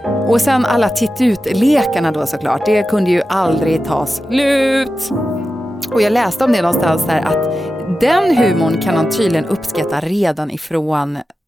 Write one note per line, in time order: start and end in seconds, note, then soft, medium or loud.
0.04 3.46 G#2 medium
0.04 1.47 G3 soft
0.04 1.50 A#3 soft
0.04 3.47 C4 medium
0.04 0.63 C5 medium
0.04 0.62 D#5 medium
0.04 0.60 G#5 medium
0.63 1.77 C5 medium
0.63 2.30 D#5 medium
0.63 1.80 G#5 medium
1.48 3.46 G3 soft
1.48 3.47 A#3 soft
1.78 3.43 A#4 medium
1.78 2.61 C5 medium
1.78 2.64 G5 medium
2.60 3.42 C5 medium
2.60 3.42 D#5 medium
2.60 3.48 G#5 medium
3.45 5.13 D2 medium
3.45 5.14 C3 medium
3.45 5.15 G#3 soft
3.45 4.57 G#4 soft
3.45 4.29 C5 soft
3.45 4.82 F5 medium
3.51 5.16 F4 medium
4.31 4.83 C5 soft
4.59 5.02 G#4 soft
4.85 5.28 G4 soft
5.10 6.71 G2 medium
5.10 6.76 B2 soft
5.10 6.75 F3 soft
5.15 6.73 D#4 medium
5.92 6.49 C5 medium
6.46 6.72 D5 medium
6.71 8.36 C2 medium
6.71 8.37 G2 medium
6.71 8.38 D#3 medium
6.71 8.34 F4 medium
6.71 7.31 C5 medium
6.75 8.39 F3 medium
6.75 6.80 D#4 medium
6.80 8.40 A#3 soft
6.80 8.41 D#4 medium
7.27 8.34 G4 medium
7.27 8.34 A#4 medium
7.27 8.06 D#5 medium
8.10 8.38 F5 medium
8.37 9.95 A2 medium
8.37 9.95 C#3 medium
8.37 9.95 A3 medium
8.37 9.95 C#4 medium
8.37 8.91 C#5 medium
8.37 8.88 F#5 loud
8.91 9.95 G4 medium
8.91 9.95 C#5 medium
8.91 9.76 E5 loud
9.74 9.95 F4 medium
9.74 9.95 G#4 medium
9.74 9.95 C5 medium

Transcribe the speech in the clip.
Och sen alla titt ut-lekarna då såklart, det kunde ju aldrig ta slut. Och jag läste om det någonstans där att den humorn kan man tydligen uppskatta redan ifrån